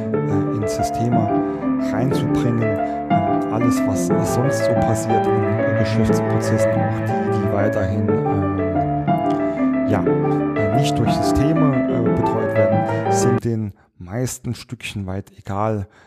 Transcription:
0.00 0.18 A3 soft
0.12 4.00 D2 medium
0.12 0.34 D3 medium
0.12 0.34 A4 medium
0.29 0.51 D4 soft
0.29 0.51 G4 soft
0.47 0.67 D5 soft
0.62 0.84 A4 medium
0.62 0.84 E5 medium
0.79 1.00 F5 medium
1.12 1.34 E3 medium
1.12 1.33 F5 medium
1.28 1.50 D4 medium
1.28 1.50 G4 medium
1.62 1.83 C4 medium
1.62 1.83 D5 medium
1.79 2.00 E5 medium
1.95 2.17 F3 soft
2.11 2.33 D3 medium
2.11 2.33 A4 medium
2.28 2.50 D4 medium
2.28 2.50 G4 medium
2.45 2.66 D5 medium
2.61 2.83 A4 medium
2.61 2.83 E5 medium
2.78 2.99 F5 medium
3.10 3.32 E3 medium
3.10 3.32 F5 medium
3.26 3.49 D4 medium
3.26 3.49 G4 medium
3.60 3.82 C4 medium
3.60 3.82 D5 medium
3.77 3.99 E5 medium
3.93 4.15 F3 medium
4.10 7.98 A2 medium
4.10 4.32 E3 medium
4.10 4.32 A4 medium
4.26 4.48 E4 medium
4.26 4.48 G4 medium
4.44 4.65 C#5 medium
4.59 4.81 C#5 medium
4.59 4.82 E5 medium
4.76 4.98 E3 medium
4.76 4.98 G5 medium
5.09 5.31 G3 medium
5.09 5.31 G5 medium
5.26 5.48 E4 medium
5.26 5.48 G4 medium
5.43 5.64 E5 medium
5.59 5.81 C#4 medium
5.59 5.81 C#5 medium
5.76 5.98 E5 medium
5.92 6.14 A3 medium
6.09 6.31 E3 medium
6.09 6.31 A4 medium
6.26 6.47 E4 medium
6.26 6.47 G4 medium
6.43 6.64 C#5 medium
6.59 6.80 C#5 medium
6.59 6.81 E5 medium
6.76 6.97 E3 medium
6.76 6.97 G5 medium
7.09 7.30 G3 medium
7.09 7.30 G5 medium
7.25 7.47 E4 medium
7.25 7.47 G4 medium
7.43 7.64 E5 soft
7.58 7.80 C#4 medium
7.58 7.80 C#5 medium
7.76 7.97 E5 soft
7.91 8.13 A3 soft
8.08 11.95 D2 medium
8.08 8.30 D3 medium
8.08 8.30 A4 medium
8.25 8.46 D4 medium
8.25 8.46 G4 medium
8.25 8.31 G5 soft
8.42 8.63 D5 medium
8.58 8.79 A4 medium
8.58 8.80 E5 medium
8.75 8.96 D3 medium
8.75 8.96 F5 medium
9.07 9.29 E3 medium
9.07 9.29 F5 medium
9.24 9.46 D4 medium
9.24 9.46 G4 medium
9.40 9.62 E5 medium
9.57 9.79 C4 medium
9.57 9.79 D5 medium
9.73 9.95 E5 medium
9.90 10.12 F3 soft
9.90 10.12 G4 medium
10.06 10.28 D3 medium
10.06 10.28 A4 medium
10.23 10.45 D4 medium
10.23 10.45 G4 medium
10.23 10.30 G5 medium
10.40 10.62 D5 medium
10.56 10.78 A4 medium
10.56 10.78 E5 medium
10.73 10.95 D3 medium
10.73 10.95 F5 medium
11.06 11.28 E3 medium
11.06 11.28 F5 medium
11.22 11.44 D4 medium
11.22 11.44 G4 medium
11.39 11.61 E5 medium
11.56 11.78 C4 medium
11.56 11.78 D5 medium
11.73 11.94 E5 medium
11.89 12.11 F3 medium
11.89 12.11 G4 medium
12.06 13.38 A2 medium
12.06 12.28 E3 medium
12.06 12.27 A4 medium
12.22 12.44 E4 medium
12.22 12.44 G4 medium
12.22 12.29 A5 medium
12.38 12.60 C#5 medium
12.56 12.77 C#5 medium
12.56 12.77 E5 medium
12.72 12.94 E3 medium
12.72 12.94 G5 medium
12.89 13.10 A#4 medium
13.05 13.27 G3 medium
13.05 13.27 G5 medium
13.21 13.38 E4 medium
13.21 13.38 G4 medium

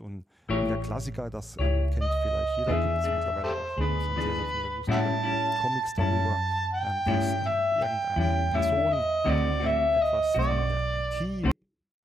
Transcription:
0.49 1.56 A1 medium
0.49 0.71 A3 medium
0.49 0.71 E4 medium
0.49 0.72 G4 medium
0.49 0.72 C#5 medium
1.59 2.66 C#2 medium
1.59 1.82 E4 soft
1.59 1.81 G4 soft
1.59 1.81 C#5 soft
2.01 2.74 D#5 medium
2.67 3.75 E2 medium
2.67 2.90 E3 medium
2.67 2.90 B3 medium
2.67 2.91 D4 medium
2.67 2.91 G#4 medium
2.72 3.43 E5 medium
3.04 3.28 B3 soft
3.04 3.27 D4 soft
3.04 3.27 G#4 soft
3.44 3.51 G4 soft
3.44 3.51 A4 soft
3.44 3.77 C5 medium
3.78 4.84 D2 medium
3.78 4.02 B3 soft
3.78 4.01 D4 soft
3.78 4.00 G#4 soft
3.78 4.85 B4 medium
4.16 4.37 E3 soft
4.16 4.38 B3 soft
4.16 4.38 D4 medium
4.16 4.39 G#4 medium
4.87 5.10 A2 medium
4.87 5.94 A2 medium
4.87 5.10 G3 medium
4.87 5.10 C#4 medium
4.87 5.11 E4 medium
4.87 4.98 E5 medium
4.87 4.99 F#5 medium
4.87 5.95 A5 loud
5.23 5.47 G3 soft
5.23 5.47 C#4 soft
5.23 5.46 E4 soft
5.98 7.04 F#2 medium
5.98 6.21 G3 soft
5.98 6.20 C#4 soft
5.98 6.20 E4 soft
5.98 6.68 A5 medium
6.73 7.49 G5 medium
7.06 8.13 G2 medium
7.06 7.29 A2 medium
7.06 7.29 G3 medium
7.06 7.29 C#4 medium
7.06 7.29 E4 medium
7.48 7.85 E5 medium
7.83 8.18 G5 medium
8.16 9.23 E2 medium
8.16 8.40 G3 soft
8.16 8.39 C#4 soft
8.16 8.38 E4 soft
8.16 8.57 G5 medium
8.53 8.75 A2 soft
8.53 8.76 G3 medium
8.53 8.76 C#4 medium
8.53 8.76 E4 medium
8.53 8.94 E5 medium
8.93 9.32 D#5 medium
9.24 10.33 D2 medium
9.24 9.47 D3 medium
9.24 9.48 A3 medium
9.24 9.48 C4 medium
9.24 9.48 F#4 medium
9.30 9.69 D5 medium
9.60 9.84 A3 soft
9.60 9.84 C4 soft
9.60 9.83 F#4 soft
9.67 10.04 E5 medium
10.02 10.37 D#5 medium
10.35 11.42 B1 medium
10.35 10.58 A3 soft
10.35 10.57 C4 soft
10.35 10.57 F#4 medium
10.39 11.30 D5 medium
11.43 11.52 C2 medium
11.43 11.52 D3 medium
11.43 11.52 A3 medium
11.43 11.52 C4 medium
11.43 11.52 F#4 medium
11.43 11.52 D5 medium

